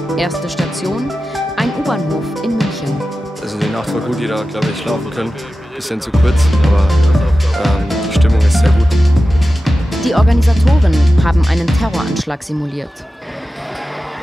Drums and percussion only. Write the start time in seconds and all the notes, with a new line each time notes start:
0.09 maracas
0.23 maracas
0.34 maracas
0.48 maracas
0.59 snare, maracas
0.74 maracas
0.85 maracas
0.98 maracas
1.10 maracas
1.24 maracas
1.35 maracas
1.49 maracas
1.60 snare, maracas
1.74 maracas
1.85 maracas
1.98 maracas
2.10 maracas
2.24 maracas
2.36 maracas
2.50 maracas
2.61 snare, maracas
2.75 maracas
2.86 maracas
3.00 maracas
3.11 maracas
3.25 maracas
3.36 maracas
3.50 maracas
3.61 snare, maracas
3.76 maracas
3.87 maracas
4.01 maracas
4.12 maracas
4.26 maracas
4.37 maracas
4.51 maracas
4.62 snare, maracas
4.76 maracas
4.88 maracas
5.02 maracas
5.13 maracas
5.26 maracas
5.38 maracas
5.53 maracas
6.14 kick, crash, maracas
6.27 closed hi-hat, muted conga, maracas
6.39 open hi-hat, maracas
6.53 closed hi-hat, high conga, maracas
6.64 kick, snare, maracas
6.78 closed hi-hat, muted conga, maracas
6.90 open hi-hat, maracas
7.03 closed hi-hat, maracas
7.14 kick, muted conga, low conga, maracas
7.28 high conga, maracas
7.40 open hi-hat, maracas
7.54 closed hi-hat, maracas
7.65 kick, snare, muted conga, maracas
7.79 maracas
7.90 open hi-hat, high conga, maracas
8.04 closed hi-hat, muted conga, maracas
8.16 kick, maracas
8.30 closed hi-hat, maracas
8.40 open hi-hat, maracas
8.54 closed hi-hat, muted conga, high conga, maracas
8.66 kick, snare, maracas
8.80 closed hi-hat, maracas
8.91 open hi-hat, muted conga, maracas
9.05 closed hi-hat, maracas
9.16 kick, low conga, maracas
9.30 open hi-hat, high conga, maracas
9.41 open hi-hat, muted conga, maracas
9.56 closed hi-hat, maracas
9.66 kick, snare, maracas
9.80 muted conga, maracas
9.92 open hi-hat, high conga, maracas
10.06 closed hi-hat, maracas
10.17 kick, maracas
10.31 closed hi-hat, muted conga, maracas
10.42 open hi-hat, maracas
10.56 closed hi-hat, high conga, maracas
10.67 kick, snare, muted conga, maracas
10.81 closed hi-hat, maracas
10.93 open hi-hat, maracas
11.07 closed hi-hat, maracas
11.18 kick, muted conga, low conga, maracas
11.32 high conga, maracas
11.43 open hi-hat, maracas
11.57 closed hi-hat, muted conga, maracas
11.68 kick, snare, maracas
11.83 maracas
11.93 open hi-hat, high conga, maracas
12.07 closed hi-hat, muted conga, maracas
12.19 kick, maracas